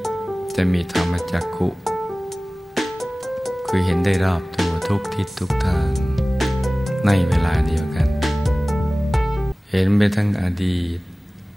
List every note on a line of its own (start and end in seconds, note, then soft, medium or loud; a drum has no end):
0.05 0.23 A4 loud
0.05 closed hi-hat medium
0.27 0.92 G4 medium
0.50 closed hi-hat medium
0.95 1.14 A4 medium
0.95 snare loud
0.95 clap medium
0.95 closed hi-hat medium
1.18 1.37 B4 medium
1.18 closed hi-hat medium
1.41 1.59 A4 medium
1.41 closed hi-hat medium
1.86 2.05 A4 loud
1.86 closed hi-hat medium
2.09 2.73 G4 medium
2.32 closed hi-hat medium
2.77 2.96 A4 medium
2.77 snare loud
2.77 clap medium
2.77 closed hi-hat medium
3.00 3.18 B4 medium
3.00 closed hi-hat medium
3.23 3.41 C5 medium
3.23 closed hi-hat medium
3.45 3.64 B4 medium
3.45 closed hi-hat medium
3.68 3.87 A4 medium
3.68 closed hi-hat medium
3.91 4.55 G4 medium
4.14 closed hi-hat medium
4.59 4.77 A4 medium
4.59 snare loud
4.59 clap medium
4.59 closed hi-hat medium
4.82 5.00 B4 medium
4.82 closed hi-hat medium
5.04 5.23 A4 medium
5.04 closed hi-hat medium
5.27 open hi-hat medium
5.50 6.16 C2 loud
5.50 5.71 C3 medium
5.50 5.68 A4 loud
5.50 kick loud
5.50 closed hi-hat medium
5.73 6.40 C3 medium
5.73 6.37 G4 medium
5.96 7.09 G3 medium
5.96 closed hi-hat medium
6.18 6.84 C2 loud
6.18 7.08 C5 medium
6.18 kick medium
6.41 6.62 C3 loud
6.41 6.59 A4 medium
6.41 snare loud
6.41 clap medium
6.41 closed hi-hat medium
6.64 7.32 C3 medium
6.64 6.82 B4 medium
6.64 closed hi-hat medium
6.86 7.32 E3 medium
6.86 7.05 C5 medium
6.86 closed hi-hat medium
7.09 7.27 B4 medium
7.09 7.32 C5 medium
7.09 closed hi-hat medium
7.32 7.54 D2 loud
7.32 7.53 D3 medium
7.32 7.50 A4 loud
7.32 kick loud
7.32 closed hi-hat medium
7.55 7.76 D2 loud
7.55 8.22 D3 medium
7.55 8.19 G4 medium
7.55 kick loud
7.77 8.91 A3 medium
7.77 closed hi-hat medium
8.00 8.44 D2 loud
8.00 8.90 D5 medium
8.00 kick medium
8.23 8.44 D3 medium
8.23 8.41 A4 medium
8.23 snare loud
8.23 clap medium
8.23 closed hi-hat medium
8.45 8.78 D2 loud
8.45 9.14 D3 medium
8.45 8.64 B4 medium
8.45 kick medium
8.45 closed hi-hat medium
8.68 9.14 F#3 medium
8.68 8.87 A4 medium
8.68 closed hi-hat medium
8.80 9.12 D2 loud
8.91 9.14 D5 medium
9.14 9.52 A1 loud
9.14 9.36 C3 medium
9.14 9.32 A4 loud
9.14 kick loud
9.14 closed hi-hat medium
9.37 9.52 C3 medium
9.37 9.52 G4 medium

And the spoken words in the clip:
จะมีธรรมจักขุคือเห็นได้รอบตัวทุกทิศทุกทางในเวลาเดียวกันเห็นไปทั้งอดีต